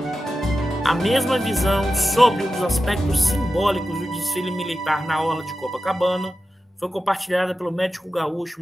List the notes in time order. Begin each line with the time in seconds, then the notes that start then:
Already playing: D3 A3 C4 D4 F#4 A4 C5 D5
0.02 F#5, pandeiro, shaker
0.13 muted cavaquinho stroke, pandeiro, tamborim
0.24 A3 C4 C5 D5 A5, pandeiro, tamborim, shaker
0.28 F#4 A4
0.42 A2 C6, pandeiro, shaker, surdo
0.57 A3 C4 F#4 A4 C5 D5 B5, pandeiro, tamborim, shaker
0.70 F#4 A4 C5 D5, pandeiro
0.80 D3 D4 F#4 B4 C5 D5 A5, pandeiro, shaker
0.85 A4
0.99 G2 G3 D4 E4 G4 B4 F#5 G5, pandeiro, tamborim, shaker, surdo
1.14 D4 G4 B4 F#5, pandeiro, tamborim, shaker
1.27 muted cavaquinho stroke, pandeiro, shaker
1.40 G2 G4 B4 F#5, pandeiro, shaker
1.49 E4
1.56 G2 D3 D4 F#4 G4 B4 F#5, pandeiro, tamborim, shaker, surdo
1.71 G4 B4 F#5, pandeiro, shaker
1.83 D4 G4 B4 F#5, pandeiro, tamborim, shaker, surdo
1.97 D3 D4 F#4 G4 B4 F#5, pandeiro, tamborim, shaker
2.12 D3 G3 D4 G4 B4 F#5, pandeiro, shaker, surdo
2.27 pandeiro, shaker
2.34 G4
2.40 F#4, muted cavaquinho stroke, pandeiro, tamborim, shaker
2.52 D4 F#4 G4 B4 F#5, pandeiro, tamborim, shaker
2.68 A2 D3 B3, pandeiro, shaker, surdo
2.83 D4 F#4 G4 B4 F#5, pandeiro, tamborim, shaker
2.96 G2 D4 G4 B4 F#5, surdo, pandeiro, shaker
3.09 D4 F#4 G4 B4 F#5, pandeiro, shaker, surdo
3.24 G2 G3 D4 G4 B5, surdo
3.28 B4 F#5